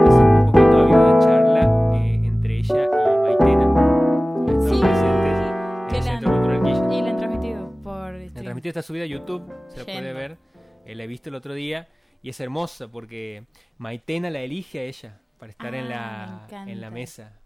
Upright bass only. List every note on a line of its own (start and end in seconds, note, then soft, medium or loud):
0.06 0.16 B1 medium
0.19 0.47 G#1 medium
0.54 1.01 G1 medium
1.62 2.65 A1 medium
3.41 3.87 C#2 medium
4.48 4.76 C#2 medium
4.83 5.40 F#1 medium
5.91 6.09 E1 medium
6.26 6.72 B1 loud
7.34 8.37 D2 medium
9.12 9.58 D2 loud
10.19 10.47 D2 medium
10.55 11.11 G1 medium
11.63 11.80 F1 medium